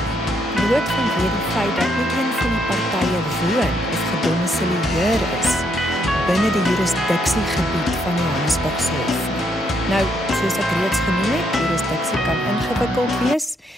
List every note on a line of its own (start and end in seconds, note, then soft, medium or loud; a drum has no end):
0.00 0.34 A1 medium
0.00 0.27 A2 loud
0.00 0.27 E3 loud
0.00 0.28 A3 loud
0.00 0.29 C4 loud
0.00 0.29 E4 loud
0.27 0.57 A2 medium
0.27 0.57 E3 medium
0.27 0.58 A3 loud
0.27 0.58 C4 loud
0.27 0.58 E4 medium
0.27 kick medium
0.27 ride medium
0.57 0.76 A1 medium
0.57 0.87 A2 medium
0.57 0.88 E3 loud
0.57 0.88 A3 loud
0.57 0.89 C4 loud
0.57 0.89 E4 loud
0.57 0.86 B4 loud
0.57 kick medium
0.57 snare loud
0.57 ride loud
0.87 1.06 A1 medium
0.87 1.16 A2 medium
0.87 1.18 E3 loud
0.87 1.17 A3 medium
0.87 1.18 C4 medium
0.87 1.19 E4 medium
0.87 1.46 B4 loud
0.87 ride medium
1.04 snare soft
1.18 1.37 A1 medium
1.18 1.48 A2 loud
1.18 1.48 E3 loud
1.18 1.49 A3 loud
1.18 1.48 C4 loud
1.18 1.50 E4 loud
1.18 kick loud
1.18 ride loud
1.47 1.66 A1 loud
1.47 1.78 A2 medium
1.47 1.79 E3 loud
1.47 1.78 A3 medium
1.47 1.79 C4 medium
1.47 1.80 E4 loud
1.47 ride medium
1.78 2.15 E2 loud
1.78 2.09 A2 loud
1.78 2.10 E3 medium
1.78 2.10 A3 loud
1.78 2.10 C4 loud
1.78 2.12 E4 loud
1.78 2.37 C5 loud
1.78 snare loud
1.78 ride loud
2.10 2.38 A2 medium
2.10 2.39 E3 medium
2.10 2.39 A3 medium
2.10 2.40 C4 medium
2.10 2.41 E4 medium
2.10 ride medium
2.38 2.59 A1 medium
2.38 2.71 A2 loud
2.38 2.72 E3 loud
2.38 2.72 A3 loud
2.38 2.72 C4 loud
2.38 2.74 E4 loud
2.38 3.57 C5 loud
2.38 kick loud
2.38 ride loud
2.69 2.88 A2 loud
2.69 3.01 A2 medium
2.69 3.02 E3 medium
2.69 3.01 A3 medium
2.69 ride medium
2.73 3.02 C4 medium
2.73 3.03 E4 medium
3.01 3.20 A1 medium
3.01 3.31 A2 medium
3.01 3.33 E3 loud
3.01 3.33 A3 loud
3.01 3.32 C4 loud
3.01 3.34 E4 loud
3.01 kick medium
3.01 snare loud
3.01 ride loud
3.30 3.49 A1 medium
3.30 3.62 A2 medium
3.30 3.63 E3 medium
3.30 3.63 C4 medium
3.30 ride medium
3.34 3.63 A3 medium
3.34 3.64 E4 loud
3.48 snare soft
3.62 3.81 A1 medium
3.62 3.93 A2 loud
3.62 3.95 E3 loud
3.62 3.94 A3 loud
3.62 3.94 C4 loud
3.62 3.96 E4 loud
3.62 kick loud
3.62 ride loud
3.92 4.11 A1 medium
3.92 4.24 A2 medium
3.92 4.25 E3 medium
3.92 4.25 A3 loud
3.92 4.25 C4 medium
3.92 ride medium
3.97 4.27 E4 loud
4.23 4.41 A1 loud
4.23 4.55 A2 loud
4.23 4.56 E3 medium
4.23 4.56 A3 medium
4.23 4.57 C4 medium
4.23 snare loud
4.23 ride loud
4.27 4.58 E4 loud
4.53 4.71 D#2 medium
4.53 4.83 A2 medium
4.53 4.85 E3 medium
4.53 ride medium
4.57 4.84 A3 medium
4.57 4.84 C4 medium
4.57 4.86 E4 medium
4.83 5.20 E1 loud
4.83 5.15 E2 medium
4.83 5.14 B2 loud
4.83 5.15 E3 loud
4.83 5.16 G#3 loud
4.83 5.16 B3 loud
4.83 5.17 E4 loud
4.83 kick loud
4.83 crash loud
5.13 5.46 E2 medium
5.13 5.45 B2 medium
5.13 5.46 E3 medium
5.13 5.48 G#3 loud
5.13 5.47 B3 loud
5.13 kick medium
5.13 ride medium
5.17 5.48 E4 loud
5.44 5.63 E1 loud
5.44 5.75 E2 loud
5.44 5.75 B2 loud
5.44 5.77 E3 loud
5.44 5.77 B3 loud
5.44 5.74 B4 medium
5.44 kick medium
5.44 snare loud
5.44 ride medium
5.48 5.76 G#3 loud
5.48 5.78 E4 loud
5.73 5.92 E1 medium
5.73 6.05 E2 medium
5.73 6.06 B2 medium
5.73 6.07 E3 medium
5.73 ride medium
5.77 6.06 G#3 loud
5.77 6.07 B3 medium
5.77 6.09 E4 medium
5.77 6.07 B4 loud
5.90 snare soft
6.03 6.23 E1 medium
6.03 6.36 E2 medium
6.03 6.37 B2 medium
6.03 6.38 E3 loud
6.03 kick loud
6.03 ride loud
6.08 6.38 G#3 loud
6.08 6.39 B3 loud
6.08 6.40 E4 loud
6.08 6.37 C#5 loud
6.35 6.54 E1 loud
6.35 6.66 E2 medium
6.35 6.66 B2 medium
6.35 6.65 D#5 medium
6.35 ride medium
6.39 6.68 E3 medium
6.39 6.67 G#3 medium
6.39 6.67 B3 loud
6.39 6.68 E4 loud
6.65 7.02 B1 loud
6.65 6.94 E2 medium
6.65 6.95 B2 medium
6.65 6.96 E3 loud
6.65 6.96 G#3 loud
6.65 6.97 E4 loud
6.65 6.94 B4 loud
6.65 snare loud
6.65 ride loud
6.69 6.96 B3 medium
6.95 7.24 E2 medium
6.95 7.25 B2 medium
6.95 7.26 E3 medium
6.95 7.26 G#3 medium
6.95 7.26 B3 medium
6.95 7.28 E4 medium
6.95 7.54 G#4 medium
6.95 ride medium
7.25 7.44 E1 loud
7.25 7.55 E2 medium
7.25 7.55 B2 medium
7.25 7.57 E3 loud
7.25 7.56 G#3 loud
7.25 7.57 B3 loud
7.25 7.57 E4 loud
7.25 kick loud
7.25 ride loud
7.56 7.75 E2 medium
7.56 7.86 E2 medium
7.56 7.86 B2 medium
7.56 7.87 E3 medium
7.56 7.87 G#3 medium
7.56 7.87 B3 medium
7.56 7.89 E4 loud
7.56 kick medium
7.56 ride medium
7.86 8.05 E1 loud
7.86 8.16 E2 loud
7.86 8.16 B2 loud
7.86 8.17 E3 loud
7.86 8.17 G#3 loud
7.86 8.17 B3 loud
7.86 8.19 E4 loud
7.86 kick medium
7.86 snare loud
7.86 ride loud
8.17 8.36 E1 medium
8.17 8.46 E2 medium
8.17 8.46 B2 medium
8.17 8.46 E3 loud
8.17 8.47 G#3 medium
8.17 8.47 B3 medium
8.17 8.49 E4 loud
8.17 ride medium
8.34 snare soft
8.47 8.67 E1 medium
8.47 8.77 E2 loud
8.47 8.77 B2 medium
8.47 8.78 E3 loud
8.47 8.78 G#3 loud
8.47 8.79 B3 loud
8.47 8.79 E4 loud
8.47 kick loud
8.47 ride loud
8.78 8.97 E1 loud
8.78 9.07 E2 medium
8.78 9.07 B2 medium
8.78 9.08 E3 loud
8.78 9.08 G#3 medium
8.78 9.08 B3 medium
8.78 9.09 E4 medium
8.78 ride medium
9.08 9.40 B1 loud
9.08 9.38 E2 loud
9.08 9.37 B2 medium
9.08 9.38 E3 medium
9.08 9.38 G#3 medium
9.08 9.38 B3 loud
9.08 9.39 E4 loud
9.08 snare loud
9.08 ride loud
9.39 9.58 A1 medium
9.39 9.68 A2 medium
9.39 9.68 E3 medium
9.39 9.69 A3 medium
9.39 9.70 C4 loud
9.39 9.70 E4 medium
9.39 ride medium
9.69 10.06 A1 loud
9.69 9.96 A2 medium
9.69 9.98 E3 medium
9.69 9.98 A3 loud
9.69 9.98 C4 loud
9.69 9.99 E4 loud
9.69 kick loud
9.69 ride loud
9.97 10.28 A2 medium
9.97 10.29 E3 medium
9.97 10.29 A3 loud
9.97 10.30 C4 medium
9.97 10.31 E4 loud
9.97 kick medium
9.97 ride medium
10.29 10.49 A1 loud
10.29 10.59 A2 loud
10.29 10.60 E3 loud
10.29 10.60 A3 loud
10.29 10.61 C4 loud
10.29 10.61 E4 loud
10.29 10.61 C5 medium
10.29 kick medium
10.29 snare loud
10.29 ride loud
10.60 10.79 A1 medium
10.60 10.90 A2 loud
10.60 10.91 E3 loud
10.60 10.91 A3 medium
10.60 10.92 C4 loud
10.60 10.92 E4 medium
10.60 10.91 C5 medium
10.60 ride medium
10.91 11.11 A1 medium
10.91 11.22 A2 loud
10.91 11.22 E3 loud
10.91 11.23 A3 loud
10.91 11.23 C4 loud
10.91 11.24 E4 loud
10.91 11.53 C5 loud
10.91 kick loud
10.91 ride loud
11.21 11.40 A1 medium
11.21 11.51 A2 medium
11.21 11.52 E3 medium
11.21 11.52 A3 loud
11.21 11.52 C4 loud
11.21 11.53 E4 medium
11.21 ride medium
11.52 11.90 C2 loud
11.52 11.81 A2 medium
11.52 11.82 E3 loud
11.52 11.82 A3 loud
11.52 11.83 C4 loud
11.52 11.84 E4 medium
11.52 12.11 E5 loud
11.52 snare loud
11.52 ride loud
11.83 12.12 A2 medium
11.83 12.12 E3 medium
11.83 12.12 A3 medium
11.83 12.13 C4 medium
11.83 12.13 E4 loud
11.83 ride medium
12.13 12.33 B1 loud
12.13 12.44 B2 medium
12.13 12.45 F#3 loud
12.13 12.45 B3 loud
12.13 12.46 D#4 loud
12.13 12.46 F#4 loud
12.13 13.35 D#5 medium
12.13 kick loud
12.13 high tom medium
12.29 kick medium
12.45 12.75 B2 loud
12.45 12.64 B2 medium
12.45 12.76 F#3 loud
12.45 12.76 B3 loud
12.45 12.76 D#4 loud
12.45 12.77 F#4 medium
12.60 kick medium
12.76 12.94 B1 loud
12.76 13.05 B2 medium
12.76 13.06 F#3 loud
12.76 13.06 B3 loud
12.76 13.07 D#4 loud
12.76 13.07 F#4 loud
12.76 kick loud
12.76 mid tom medium
13.06 13.26 B1 medium
13.06 13.35 B2 medium
13.06 13.35 F#3 medium
13.06 13.35 B3 medium
13.06 13.35 D#4 medium
13.06 13.35 F#4 loud
13.06 snare medium
13.24 snare medium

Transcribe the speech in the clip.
nie. Bloot vanweë die feit dat nie een van die partye woon of gedomisileer is binne die jurisdiksiegebied van Johannesburg se hof nie. Nou, soos ek reeds genoem het, jurisdiksie kan ingewikkeld wees.